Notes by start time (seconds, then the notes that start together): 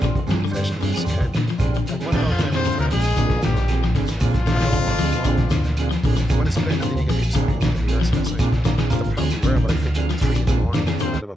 0.00 A#1 D3 G3 C4 F4, kick, snare, closed hi-hat, claves, shekere
0.04 D3
0.14 muted clean electric guitar stroke, kick, closed hi-hat
0.27 G2 F3 C4 D4 G#4, snare, closed hi-hat, shekere
0.31 F3
0.40 muted clean electric guitar stroke, claves
0.44 D3
0.51 D3 G3 C4 G4, shekere
0.56 closed hi-hat
0.67 muted clean electric guitar stroke, snare, closed hi-hat
0.79 G2 D3 F3 C4 D4 G#4, open hi-hat, shekere
0.94 F3 C4 D4 G#4, muted fingered electric bass stroke, closed hi-hat, claves
1.04 F2 D3 G3 C4 G4, muted clean electric guitar stroke, shekere
1.08 closed hi-hat
1.20 muted clean electric guitar stroke, kick, closed hi-hat
1.33 A#2, snare, closed hi-hat, claves, shekere
1.37 D3
1.46 muted clean electric guitar stroke, snare, closed hi-hat
1.50 F3
1.58 A#1 D3 F3 G3 C4 D4 F4 G#4, kick, closed hi-hat, claves, shekere
1.73 D3, muted clean electric guitar stroke, closed hi-hat
1.85 muted clean electric guitar stroke, closed hi-hat, shekere
1.89 F3
2.00 C4 D4 G#4, snare, closed hi-hat
2.11 A#1 D2 C3 F3 A#3 C4 D4 G#4, kick, crash, claves, shekere
2.16 D3 D4
2.25 F2, muted clean electric guitar stroke, snare
2.30 F3 F4
2.38 C3 D3 F3 A#3 C4, muted clean electric guitar stroke, snare, closed hi-hat, shekere
2.52 C3 D#3 C4 D4 G#4, snare, closed hi-hat, claves, shekere
2.56 C4 C5
2.65 C3 D3 F3 A#3 F4, closed hi-hat, shekere
2.78 D2 A#2 A#3 A#4, muted clean electric guitar stroke, closed hi-hat
2.90 A#1 G#2 F3 G#3 C4 D4 G#4, open hi-hat, shekere
3.03 muted clean electric guitar stroke, claves, shekere
3.16 A#1 C3 D3 F3 A#3 C4 D4 G#4, kick, closed hi-hat, shekere
3.30 muted clean electric guitar stroke, kick, snare, closed hi-hat
3.42 A#1 G2 D3 G3 G4, muted clean electric guitar stroke, snare, closed hi-hat, claves, shekere
3.56 A#1, snare, closed hi-hat, shekere
3.68 F3 C4 G#4, snare, closed hi-hat, claves
3.83 F3, muted clean electric guitar stroke, snare
3.95 G#1 D3 C4 D4 G#4, muted clean electric guitar stroke, kick, snare, closed hi-hat, shekere
4.07 muted clean electric guitar stroke, snare, closed hi-hat, shekere
4.20 F2 A#2 C3 F3 A#3 C4 D4 F4 G#4, kick, closed hi-hat, claves, shekere
4.34 A#1, muted clean electric guitar stroke, kick, snare, closed hi-hat
4.46 C3 D3 F3 A#3 D4, muted clean electric guitar stroke, snare, closed hi-hat, shekere
4.60 D#3 C4 D4 G#4, snare, closed hi-hat, claves, shekere
4.72 C3 D3 F3 A#3 D4, kick, closed hi-hat, shekere
4.86 G#1, muted clean electric guitar stroke, snare, closed hi-hat
4.99 D2 F3 C4 D4 G#4, open hi-hat, shekere
5.12 muted fingered electric bass stroke, muted clean electric guitar stroke, closed hi-hat, claves, shekere
5.24 A#1 C3 D3 F3 A#3 C4 D4 G#4, kick, closed hi-hat, shekere
5.37 muted clean electric guitar stroke, kick, snare, closed hi-hat
5.50 D2 D3, snare, closed hi-hat, claves, shekere
5.64 snare, closed hi-hat, shekere
5.77 F3 C4 D4 G#4, closed hi-hat, claves
5.91 F3, muted clean electric guitar stroke, snare, closed hi-hat
6.03 A#1 D3 F3 C4 D4 G#4, kick, open hi-hat, shekere
6.16 D3, muted clean electric guitar stroke, snare, closed hi-hat, shekere
6.29 A#1 C3 F3 A#3 C4 D4 G#4, kick, closed hi-hat, claves, shekere
6.42 F2, muted clean electric guitar stroke, snare
6.55 C3 D3 F3 A#3 D4, muted clean electric guitar stroke, snare, closed hi-hat, shekere
6.69 D#3 C4 D4 G#4, snare, closed hi-hat, claves, shekere
6.81 C3 D3 F3 A#3 C4, closed hi-hat, shekere
6.94 D2, muted clean electric guitar stroke, closed hi-hat
7.07 A#1 F3 C4 G#4, muted clean electric guitar stroke, open hi-hat, shekere
7.22 muted clean electric guitar stroke, claves, shekere
7.33 A#1 C3 D3 F3 A#3 C4 D4 G#4, kick, closed hi-hat, shekere
7.48 muted clean electric guitar stroke, muted fingered electric bass stroke, kick, closed hi-hat
7.60 A#1 D3, muted clean electric guitar stroke, snare, closed hi-hat, claves, shekere
7.74 A#1, snare, closed hi-hat, shekere
7.87 F3 C4 G#4, muted clean electric guitar stroke, closed hi-hat, claves
8.00 F3, muted clean electric guitar stroke, snare
8.13 G#1 D3 F3 C4 D4, kick, snare, closed hi-hat, shekere
8.26 D3, muted clean electric guitar stroke, closed hi-hat, shekere
8.39 A#2 C3 F3 A#3 C4 D4 G#4, kick, closed hi-hat, claves, shekere
8.52 A#1, muted clean electric guitar stroke, kick, snare, closed hi-hat
8.65 C3 D3 F3 A#3 D4, snare, closed hi-hat, shekere
8.78 D#3 C4 D4 G#4, snare, closed hi-hat, claves, shekere
8.90 C3 D3 F3 A#3 F4, kick, snare, closed hi-hat, shekere
9.04 G#1, muted clean electric guitar stroke, closed hi-hat
9.17 D2 F3 C4 D4 G#4 G#5, open hi-hat, shekere
9.30 muted clean electric guitar stroke, snare, closed hi-hat, claves, shekere
9.42 A#1 C3 D3 F3 A#3 C4 D4 G5, muted clean electric guitar stroke, kick, closed hi-hat, shekere
9.57 muted clean electric guitar stroke, kick, closed hi-hat
9.69 D2 D3 F5, muted clean electric guitar stroke, snare, closed hi-hat, claves, shekere
9.82 snare, closed hi-hat, shekere
9.95 F3 C4 D4 G#4 F5, closed hi-hat, claves
10.09 F3, muted clean electric guitar stroke, snare, closed hi-hat
10.20 A#1 D3 F3 C4 D4 G#4 D5, kick, open hi-hat, shekere
10.34 D3, muted clean electric guitar stroke, closed hi-hat, shekere
10.47 A#1 C3 F3 A#3 C4 D4 G#4, kick, closed hi-hat, claves, shekere
10.60 F2, muted clean electric guitar stroke
10.72 C3 D3 F3 A#3 D4, muted clean electric guitar stroke, snare, closed hi-hat, shekere
10.86 D#3 C4 D4 G#4, snare, closed hi-hat, claves, shekere
10.99 C3 D3 F3 A#3 C4 C5, closed hi-hat, shekere
11.13 D2, muted clean electric guitar stroke, snare, closed hi-hat